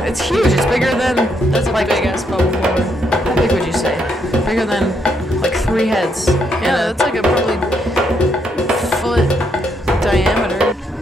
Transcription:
0.08 djembe slap, djembe tone
0.20 djembe slap
0.33 djembe tone, high conga
0.43 bombo low, cowbell, djembe slap, djembe bass, low conga
0.58 bombo rim, djembe slap
0.68 bombo rim, djembe slap
0.81 cowbell, djembe tone, high conga
0.92 bombo rim, djembe slap
1.06 djembe tone
1.17 bombo rim, cowbell, djembe slap
1.30 djembe slap, high conga
1.41 bombo low, low conga, djembe bass
1.55 cowbell, djembe slap
1.66 djembe slap
1.79 bombo rim, djembe tone, high conga
1.90 cowbell, djembe slap
2.04 djembe slap, djembe bass
2.14 djembe slap
2.28 djembe tone, high conga
2.39 bombo low, cowbell, djembe slap, djembe bass, low conga
2.53 djembe slap
2.63 djembe slap
2.64 bombo rim, djembe slap
2.77 cowbell, djembe tone, high conga, djembe bass
2.87 bombo rim, djembe slap
3.03 djembe tone
3.12 bombo rim, cowbell, djembe slap
3.25 djembe slap, djembe tone, high conga
3.36 bombo low, djembe slap, high conga, djembe bass, low conga
3.50 cowbell, djembe bass
3.60 djembe slap, high conga
3.74 bombo rim, djembe tone
3.75 djembe tone, high conga
3.85 bombo rim, cowbell, djembe slap
3.98 djembe slap
4.09 bombo rim, djembe slap
4.23 djembe slap, high conga, djembe tone
4.33 bombo low, cowbell, djembe slap, djembe tone, high conga, djembe bass, low conga
4.47 bombo rim, djembe slap
4.57 bombo rim, djembe slap, djembe tone
4.71 cowbell, djembe tone, high conga
4.81 djembe tone
4.97 high conga
5.05 bombo rim, cowbell, djembe slap, djembe tone, high conga
5.20 djembe tone, high conga
5.29 bombo low, djembe bass, low conga
5.44 cowbell, djembe slap
5.55 djembe slap, high conga
5.68 bombo rim, djembe tone, high conga
5.79 cowbell
5.92 djembe slap
6.03 djembe slap
6.16 djembe tone, high conga
6.27 bombo low, cowbell, djembe slap, djembe bass, low conga
6.41 bombo rim
6.51 bombo rim, djembe slap
6.65 cowbell, djembe slap, djembe tone, high conga
6.76 bombo rim, djembe slap
7.00 bombo rim, cowbell, djembe slap
7.14 djembe slap, djembe tone, high conga
7.24 bombo low, djembe slap, low conga, djembe bass
7.37 cowbell, djembe slap, djembe tone
7.48 djembe slap, high conga
7.62 bombo rim, djembe tone, high conga
7.72 cowbell, djembe slap
7.86 djembe slap, djembe tone
7.96 djembe slap
8.09 djembe tone, high conga
8.20 bombo low, cowbell, djembe bass, low conga
8.34 bombo rim
8.45 bombo rim, djembe slap
8.58 cowbell, djembe tone, high conga
8.68 bombo rim, djembe slap
8.83 djembe tone
8.92 bombo rim, cowbell, djembe slap
9.05 djembe slap, djembe tone, high conga
9.16 bombo low, djembe slap, djembe bass, low conga
9.30 cowbell, djembe slap, djembe tone
9.40 djembe slap, high conga
9.54 bombo rim, djembe tone, high conga
9.64 cowbell
9.79 djembe slap
9.88 djembe slap
10.02 djembe slap, djembe tone, high conga
10.12 bombo low, cowbell, djembe bass, low conga
10.26 bombo rim, djembe slap
10.36 djembe slap
10.49 cowbell, djembe tone
10.60 bombo rim, djembe slap

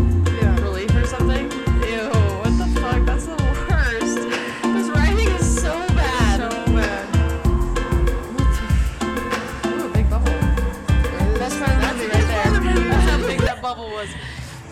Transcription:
Already playing: F2 A#3 C4 F4
0.11 shaker
0.26 F4 A#4 C5, cross-stick, closed hi-hat, shaker
0.42 D2 A#3 C4 F4, kick, shaker
0.57 cross-stick, shaker
0.73 shaker
0.88 D#2 F4 A#4 C5, kick, closed hi-hat, shaker
1.04 F4 A#4 C5, cross-stick, shaker
1.20 A#3 C4 F4, kick, shaker
1.35 cross-stick, shaker
1.51 F4 A#4 C5, closed hi-hat, shaker
1.66 A#3 C4 F4 A#4 C5, kick, shaker
1.82 cross-stick, shaker
1.98 shaker
2.13 F2 F4 A#4 C5, closed hi-hat, shaker
2.29 shaker
2.45 A#1 A#3 D4 F4, kick, crash, shaker
2.61 shaker
2.76 F4 A#4 D5, cross-stick, closed hi-hat, shaker
2.91 A1 A#3 D4 F4, kick, shaker
3.07 cross-stick, shaker
3.23 shaker
3.38 A#1 F4 A#4 D5, kick, closed hi-hat, shaker
3.54 F4 A#4 D5, shaker
3.70 kick, shaker
3.86 shaker
4.01 A#3 D4 F4 A#4 D5, closed hi-hat, shaker
4.16 F4 A#4 D5, cross-stick, shaker
4.32 cross-stick, clap, shaker
4.48 shaker
4.63 A#3 D4 F4 A#4 D5, closed hi-hat, shaker
4.79 shaker
4.95 C2 A#3 C4 E4, kick, shaker
5.11 shaker
5.26 E4 A#4 C5, cross-stick, closed hi-hat, shaker
5.42 A#1 A#3 C4 E4, kick, shaker
5.57 cross-stick, shaker
5.73 shaker
5.88 C2 E4 A#4 C5, kick, closed hi-hat, shaker
6.04 E4 A#4 C5, cross-stick, shaker
6.20 A#3 C4 E4, kick, shaker
6.36 shaker
6.51 E4 A#4 C5, closed hi-hat, shaker
6.66 A#3 C4 E4 A#4 C5, kick, shaker
6.82 cross-stick, clap, shaker
6.98 shaker
7.13 D2 E4 A#4 C5, closed hi-hat, shaker
7.29 shaker
7.45 F1 A3 C4 F4, kick, shaker
7.61 shaker
7.76 F4 A4 C5, cross-stick, closed hi-hat, shaker
7.92 G1 A3 C4 F4, kick, shaker
8.07 cross-stick, shaker
8.23 shaker
8.38 A1 F4 A4 C5, kick, closed hi-hat, shaker
8.54 F4 A4 C5, shaker
8.70 kick, shaker
8.86 shaker
9.01 A3 C4 F4 A4 C5, closed hi-hat, shaker
9.16 F4 A4 C5, cross-stick, shaker
9.32 cross-stick, clap, shaker
9.48 shaker
9.63 A3 C4 F4 A4 C5, closed hi-hat, shaker
9.79 shaker
9.95 C2 G3 C4 D4, kick, shaker
10.11 shaker
10.26 D4 G4 C5, cross-stick, closed hi-hat, shaker
10.41 A#1 G3 C4 D4, kick, shaker
10.57 cross-stick, shaker
10.73 shaker
10.88 C2 D4 G4 C5, kick, closed hi-hat, shaker
11.04 D4 G4 C5, cross-stick, shaker
11.20 G3 C4 D4, kick, shaker
11.35 cross-stick, shaker
11.51 D4 G4 C5, closed hi-hat, shaker
11.66 G3 C4 D4 G4 C5, kick, shaker
11.82 cross-stick, clap, shaker
11.98 shaker
12.13 D2 D4 G4 C5, closed hi-hat, high timbale, shaker
12.29 high timbale, shaker
12.45 A#1 C3 F3 A#3 C4 F4, kick, shaker
12.61 shaker
12.76 F4 A#4 C5, cross-stick, closed hi-hat, shaker
12.92 A1 A#3 C4 F4 A4, kick, shaker
13.07 cross-stick, shaker
13.23 shaker
13.38 A#1 F4 A#4 C5, kick, closed hi-hat, shaker

